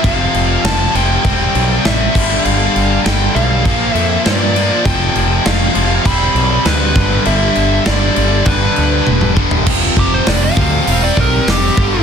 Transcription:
0.01 F1 F2 C3 F3 C4 G4 F5, kick, crash
0.34 F1, crash
0.64 F1 A5, snare, crash
0.94 F1 C3 F3 G5, crash
0.98 F2
1.24 E1 C3 G3 C4 D5, kick, crash
1.55 B1, crash
1.85 A1 E5, snare, crash
2.14 G1 G2 D3 G3 D4 A4, kick, crash
2.45 G1 F5, crash
2.75 G1, crash
3.04 G1 G2 D3 G3 G5, snare, crash
3.35 B1 F5, crash
3.64 A#1 A#2 F3 A#3 F4 C5, kick, crash
3.68 A#3
3.94 F2 E5, crash
4.25 G2 D5, snare, crash
4.54 A#2 F3 A#3, crash
4.84 F1 F2 C3 F3 C4 G4 G5, kick, crash
5.15 F1, crash
5.45 F1 F5, snare, crash
5.74 F1 F2 C3 F3, crash
6.05 E1 C3 G3 D5 B5, kick, crash
6.09 C4
6.34 B1, crash
6.65 D2 B4, snare, crash
6.95 G1 G2 D3 G3 D4 A4, kick, crash
6.99 G3
7.25 G1 E5, crash
7.55 G1, crash
7.86 G1 G2 D3 G3 D5, snare, crash
8.16 G1, crash
8.46 G1 G2 D3 B4, kick, crash
8.50 G3
8.76 D2, crash
9.07 E1, high tom
9.21 mid tom
9.36 G2 D3 G3, kick
9.51 floor tom
9.66 F1 F2 C3 F3 C4 G4, kick, crash
9.70 F3
9.82 snare
9.96 F1 G4, kick
10.14 C5
10.27 F1 D5, snare, open hi-hat
10.44 F5
10.56 D2 F2 C3 F3, kick
10.87 E1 C3 G3 C4 D5, open hi-hat
11.04 D5
11.17 B1 A#4, kick
11.47 F1 G4, snare, open hi-hat
11.76 G1 G2 D3 G3 D4 A4, kick

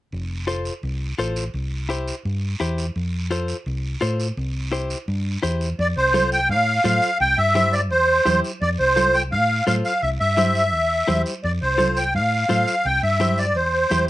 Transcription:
0.12 F1, long guiro
0.47 F4 A4 C5, short guiro
0.65 short guiro
0.83 C2, long guiro
1.18 A1 F4 A4 C5, short guiro
1.36 short guiro
1.54 C2, long guiro
1.89 E4 G4 C5, short guiro
2.08 short guiro
2.25 G2, long guiro
2.60 E2 E4 G4 C5, short guiro
2.78 short guiro
2.96 F2, long guiro
3.31 F4 A4 C5, short guiro
3.48 short guiro
3.66 C2, long guiro
4.01 A2 F4 A4 C5, short guiro
4.20 short guiro
4.37 C2, long guiro
4.72 E4 G4 C5, short guiro
4.90 short guiro
5.08 G2, long guiro
5.43 E2 E4 G4 C5, short guiro
5.61 short guiro
5.79 F2 D5, high conga, long guiro
5.97 C2 C5
6.14 F4 A4 C5, high conga, short guiro
6.32 G5, short guiro
6.49 A2 F5, high conga, long guiro
6.84 A2 F4 A4 C5 F5, high conga, short guiro
7.02 short guiro
7.20 C2 G5, high conga, long guiro
7.38 G2 E5
7.55 E4 G4 C5, high conga, short guiro
7.73 D5, short guiro
7.91 E2 C5, high conga, long guiro
8.25 E2 E4 G4 C5, high conga, short guiro
8.44 short guiro
8.62 F2 D5, high conga, long guiro
8.79 C2 C5
8.96 F4 A4 C5, high conga, short guiro
9.14 G5, short guiro
9.32 A2 F5, high conga, long guiro
9.67 A2 F4 A4 C5 F5, high conga, short guiro
9.85 F5, short guiro
10.02 C2 E5, high conga, long guiro
10.20 G2 E5
10.37 E4 G4 C5, high conga, short guiro
10.55 short guiro
10.73 E2, high conga, long guiro
11.08 E2 E4 G4 C5, high conga, short guiro
11.26 short guiro
11.44 F2 D5, high conga, long guiro
11.62 C2 C5
11.78 F4 A4 C5, high conga, short guiro
11.97 G5, short guiro
12.14 A2 F5, high conga, long guiro
12.49 A2 F4 A4 C5 F5, high conga, short guiro
12.67 short guiro
12.85 C2 G5, high conga, long guiro
13.03 G2 E5
13.20 E4 G4 C5, high conga, short guiro
13.38 D5, short guiro
13.55 E2 C5, high conga, long guiro
13.91 E2 E4 G4 C5, high conga, short guiro

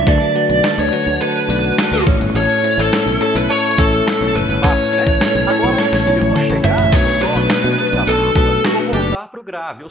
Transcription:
Already playing: D4 E4
0.06 D2 D3 F#3 A3 D4 F#4 A4 B4 D5, kick, closed hi-hat
0.21 closed hi-hat
0.35 A3 D4 F#4 B4, closed hi-hat
0.50 B1, closed hi-hat
0.63 A4 D5, snare, closed hi-hat
0.78 D2 C#5, closed hi-hat
0.92 A3 D4 F#4 B4, closed hi-hat
1.07 D2, closed hi-hat
1.21 A4 B4, closed hi-hat
1.36 closed hi-hat
1.48 B1 A3 D4 F#4 D5, closed hi-hat
1.64 closed hi-hat
1.78 A4, snare, closed hi-hat
1.92 D2 A3 D4 F#4 B4, closed hi-hat
2.06 A1 A2 A3 C#4 E4 C#5, kick, closed hi-hat
2.20 G1, closed hi-hat
2.35 A1 C#4 A4 C#5, closed hi-hat
2.50 closed hi-hat
2.63 A3 C#4 E4 C5, closed hi-hat
2.71 C#5
2.78 A1 A4, closed hi-hat
2.92 A4, snare, closed hi-hat
3.06 B1, closed hi-hat
3.21 A3 C#4 E4 A4 C#5, closed hi-hat
3.35 B1 B4, closed hi-hat
3.49 A4 C#5, closed hi-hat
3.65 closed hi-hat
3.78 A1 A3 C#4 E4 A4 C#5, kick, closed hi-hat
3.93 closed hi-hat
4.07 A4, snare, closed hi-hat
4.21 B1 A3 C#4 E4 C#5, closed hi-hat
4.35 F#1 A2 C#4 B4, closed hi-hat
4.49 G1, closed hi-hat
4.63 A1 A3 C#4 E4 A4 B4 C#5, kick, closed hi-hat
4.79 closed hi-hat
4.92 A3 C#4 E4 C#5, closed hi-hat
5.07 A1, kick, closed hi-hat
5.21 A4, snare, closed hi-hat
5.35 B1, closed hi-hat
5.50 A3 C#4 E4 A4 C#5, closed hi-hat
5.64 B1, closed hi-hat
5.78 A4, snare, closed hi-hat
5.93 A1, snare, closed hi-hat
6.07 B1 A3 C#4 E4 C#5, closed hi-hat
6.21 A1, closed hi-hat, high tom
6.35 A4, closed hi-hat, mid tom
6.49 A1 A3 C#4 E4 C#5, closed hi-hat
6.64 G1 C#4 E5, closed hi-hat, floor tom
6.78 A1, closed hi-hat, floor tom
6.92 B1 B2 F#3 A3 D4 F#4 B4 C#5, kick, closed hi-hat, crash
7.21 D4 B4, closed hi-hat
7.35 B1 A3 D4 F#4 B4
7.50 B3, snare, closed hi-hat
7.64 B2
7.79 D4, closed hi-hat
7.93 B1, closed hi-hat
8.07 B1 A4, closed hi-hat
8.35 B1 A3 B3 D4 F#4 A4 B4, kick, closed hi-hat
8.64 F#4 A4, snare, closed hi-hat
8.78 A3 D4 F#4 B4, closed hi-hat
8.93 F#1 D4 G4, closed hi-hat

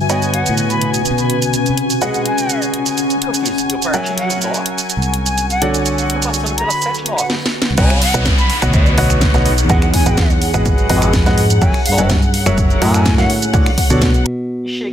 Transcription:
Already playing: F#4 B4 G#5
0.09 B2 B3 F#4 B4 C#5 D#5 F#5 G#5, closed hi-hat, shaker
0.22 closed hi-hat, shaker
0.27 C#4
0.33 F#5, closed hi-hat
0.46 closed hi-hat, shaker
0.58 closed hi-hat, shaker
0.70 B5, closed hi-hat, shaker
0.81 closed hi-hat
0.94 F#5 G#5 C#6, closed hi-hat, shaker
1.06 closed hi-hat, shaker
1.18 closed hi-hat, shaker
1.30 closed hi-hat
1.42 closed hi-hat, shaker
1.54 closed hi-hat, shaker
1.66 closed hi-hat, shaker
1.78 closed hi-hat
1.90 closed hi-hat, shaker
2.01 G#3 F#4 G#4 B4 D#5 F#5, closed hi-hat, shaker
2.14 F#5, closed hi-hat, shaker
2.26 G#5, closed hi-hat
2.38 closed hi-hat, shaker
2.50 closed hi-hat, shaker
2.62 closed hi-hat, shaker
2.74 closed hi-hat
2.86 closed hi-hat, shaker
2.98 closed hi-hat, shaker
3.10 closed hi-hat, shaker
3.22 closed hi-hat
3.34 closed hi-hat, shaker
3.46 closed hi-hat, shaker
3.58 closed hi-hat, shaker
3.70 closed hi-hat
3.82 closed hi-hat, shaker
3.94 F#3 F#4 A#4 C#5 E5 F#5 G#5, closed hi-hat, shaker
4.06 closed hi-hat, shaker
4.18 F#5, closed hi-hat
4.30 closed hi-hat, shaker
4.42 closed hi-hat, shaker
4.54 closed hi-hat, shaker
4.66 closed hi-hat
4.78 closed hi-hat, shaker
4.90 closed hi-hat, shaker
5.02 closed hi-hat, shaker
5.14 closed hi-hat
5.26 G#5, closed hi-hat, shaker
5.38 closed hi-hat, shaker
5.50 F#5, closed hi-hat, shaker
5.62 D3 F#4 A4 C#5 D5 F#5, closed hi-hat
5.74 closed hi-hat, shaker
5.86 closed hi-hat, shaker
5.98 closed hi-hat, shaker
6.10 closed hi-hat
6.22 closed hi-hat, shaker
6.34 closed hi-hat, shaker
6.46 closed hi-hat, shaker
6.58 B5, closed hi-hat
6.70 closed hi-hat, shaker
6.82 closed hi-hat, shaker
6.95 closed hi-hat, shaker
7.06 closed hi-hat
7.18 F#5, closed hi-hat, shaker
7.30 snare
7.46 snare
7.62 snare
7.77 B1 B3 D#4 F#4 B4 C#5 D#5 F#5 G#5, kick, closed hi-hat, crash, downlifter, shaker
7.90 finger snap, closed hi-hat, shaker
8.02 C#5 F#5, open hi-hat
8.14 B1 B3 F#4 B4 C#5 D#5 F#5, closed hi-hat, shaker
8.26 kick, snare, closed hi-hat, shaker
8.31 G#4
8.38 B5, closed hi-hat, shaker
8.50 open hi-hat
8.62 B1 B3 F#4 B4 C#5 D#5 F#5, finger snap, closed hi-hat, shaker
8.74 kick, closed hi-hat, shaker
8.86 closed hi-hat, shaker
8.98 B1 B3 F#4 B4 C#5 D#5 F#5, open hi-hat
9.10 finger snap, closed hi-hat, shaker
9.21 kick, snare, closed hi-hat, shaker
9.34 B1 B3 F#4 B4 C#5 D#5 F#5, snare, closed hi-hat, shaker
9.46 open hi-hat
9.58 closed hi-hat, shaker
9.69 G#1 G#3 F#4 G#4 B4 D#5 F#5, kick, closed hi-hat, shaker
9.82 F#5, finger snap, closed hi-hat, shaker
9.94 G#5, kick, open hi-hat
10.06 G#1 G#3 F#4 G#4 B4 D#5 F#5, closed hi-hat, shaker
10.17 kick, snare, closed hi-hat, shaker
10.30 closed hi-hat, shaker
10.42 open hi-hat
10.54 G#1 G#3 F#4 G#4 B4 D#5 F#5 A#5, finger snap, closed hi-hat, shaker
10.66 kick, closed hi-hat, shaker
10.78 closed hi-hat, shaker
10.89 G#1 G#3 F#4 G#4 B4 D#5 F#5, open hi-hat
11.02 finger snap, closed hi-hat, shaker
11.13 kick, snare, closed hi-hat, shaker
11.26 G#2 G#3 F#4 G#4 B4 D#5 F#5, snare, closed hi-hat, shaker
11.38 open hi-hat
11.50 closed hi-hat, shaker
11.62 F#1 F#3 F#4 A#4 C#5 E5 F#5 G#5, kick, closed hi-hat, shaker
11.74 finger snap, closed hi-hat, shaker
11.86 F#5, open hi-hat
11.98 F#1 F#3 F#4 A#4 C#5 E5 F#5, closed hi-hat, shaker
12.10 kick, snare, closed hi-hat, shaker
12.22 closed hi-hat, shaker
12.34 open hi-hat
12.46 F#1 F#3 F#4 A#4 C#5 E5 F#5, finger snap, closed hi-hat, shaker
12.58 kick, closed hi-hat, shaker
12.70 closed hi-hat, shaker
12.82 F#2 F#3 F#4 A#4 C#5 E5 F#5, open hi-hat
12.94 G#5, finger snap, closed hi-hat, shaker
13.06 kick, snare, closed hi-hat, shaker
13.18 F#2 D3 F#4 A#4 C#5 E5 F#5, snare, closed hi-hat, shaker
13.30 F#4, open hi-hat
13.42 closed hi-hat, shaker
13.54 D2 D3 F#4 A4 C#5 D5 F#5, kick, closed hi-hat, shaker
13.66 finger snap, closed hi-hat, shaker
13.78 kick, open hi-hat
13.90 D2 D3 F#4 A4 C#5 D5 F#5, closed hi-hat, shaker
14.02 kick, snare, closed hi-hat, shaker
14.14 closed hi-hat, shaker

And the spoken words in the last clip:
O que, que eu fiz? Eu parti de um Dó e fui passando pelas sete notas: Dó, Ré, Mi, Fá, Sol, Lá, Si